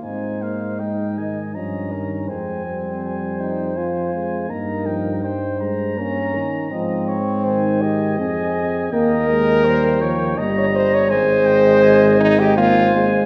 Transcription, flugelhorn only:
\new Staff \with { instrumentName = "Flugelhorn" } { \time 3/4 \key aes \major \tempo 4 = 81 c''4 ees''4 ees''8 bes'8 | c''8 c''2~ c''8 | bes'4 c''4 bes'8 r8 | ees''8 des''8 c''8 ees''4. |
ees''4 c''8 des''8 ees''4 | ees''2 c''4 | }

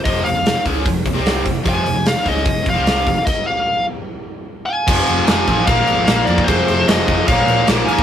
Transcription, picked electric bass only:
\new Staff \with { instrumentName = "Picked electric bass" } { \clef bass \time 4/4 \key f \minor \tempo 4 = 149 f,,8 f,,16 f,,8 r16 des,8 f,,8 f,,16 c,8. f,,16 r16 | f,,8 f,,16 f,,8 r16 des,8 f,,8 f,,16 c,8. f,,16 r16 | r1 | f,,8 f,,8 f,,8 a,,8 bes,,8 aes,,8 bes,,8 f,8 |
f,,8 f,,8 f,,8 f,,8 bes,,8 bes,8 bes,,8 g,,8 | }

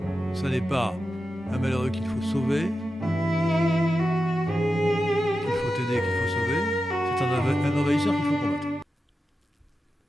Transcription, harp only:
\new Staff \with { instrumentName = "Harp" } { \clef bass \time 6/8 \key fis \phrygian \tempo 4. = 41 <fis, fis a cis'>4. <fis, fis a cis'>4. | <g, e b e'>4. <gis, eis b cis'>4. | <fis, fis ais cis'>4. <g, d b>4. | }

